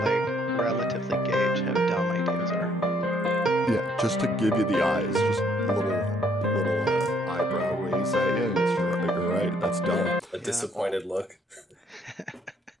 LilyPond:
<<
  \new Staff \with { instrumentName = "Grand piano" } { \time 4/4 \key f \dorian \tempo 4 = 141 bes'8 c''8. d''8 ees''16 r8 d''8 c''8 r8 | bes'8 c''8. d''8 ees''16 r8 d''8 c''8 c''8 | bes'8 c''8. d''8 ees''16 r8 d''8 c''8 r8 | bes'8 c''8. d''8 ees''16 r8 d''8 c''8 c''8 |
bes'8 c''8. d''8 ees''16 r8 d''8 c''8 r8 | bes'8 c''8. d''8 ees''16 r8 d''8 c''8 c''8 | }
  \new Staff \with { instrumentName = "Clean electric guitar" } { \clef bass \time 4/4 \key f \dorian c8 c8 c'8 g8 c8 c8 g8 d'8 | f8 f8 c'8 aes8 f8 f8 aes8 f'8 | c8 c8 c'8 g8 c8 c8 g8 d'8 | aes,8 aes,8 bes8 aes8 aes,8 aes,8 aes8 c'8 |
c8 c8 c'8 g8 c8 c8 g8 d'8 | f8 f8 c'8 aes8 f8 f8 aes8 f'8 | }
>>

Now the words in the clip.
like relatively gauge how dumb ideas are. Yeah, just to give you the eyes, Mm-hmm. just little little uh, eyebrow raise at you, and it's you're, you're right. That's dumb. Yeah, a disappointed look.